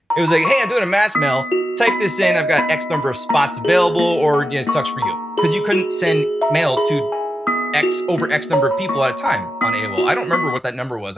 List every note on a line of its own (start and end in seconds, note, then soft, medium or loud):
0.10 0.28 A#5 medium
0.28 0.46 B5 medium
0.45 1.18 C#6 medium
1.15 1.87 B3 medium
1.15 1.89 D#6 medium
1.52 2.95 F#4 medium
1.87 2.57 B3 medium
1.87 2.57 B5 medium
2.22 3.29 D#5 medium
2.58 3.29 B3 medium
2.58 2.93 B5 medium
2.94 3.29 B5 medium
3.29 3.98 A#3 medium
3.29 4.73 A#5 medium
3.65 5.03 G#4 medium
3.99 4.66 A#3 medium
4.34 5.38 F#5 medium
4.67 5.37 A#3 medium
4.67 5.40 C#6 medium
5.02 5.37 A#5 medium
5.38 6.06 G#4 medium
5.38 6.04 B5 medium
5.72 7.12 F#4 medium
6.07 6.76 G#4 medium
6.42 7.47 E5 medium
6.42 6.78 A#5 medium
6.77 7.47 G#4 medium
6.77 7.49 B5 medium
7.12 7.47 G#5 medium
7.47 8.18 B3 medium
7.47 8.13 D#6 medium
7.83 8.18 F#4 medium
8.18 8.88 A#3 medium
8.53 9.62 C#5 medium
8.53 8.72 A#5 medium
8.71 8.90 B5 medium
8.89 9.62 A#3 medium
8.89 9.64 C#6 medium
9.26 9.62 A#5 medium
9.61 10.32 B3 medium
9.61 10.35 D#6 medium
9.98 10.59 F#4 medium
10.33 10.59 B3 medium
10.33 10.59 C#6 medium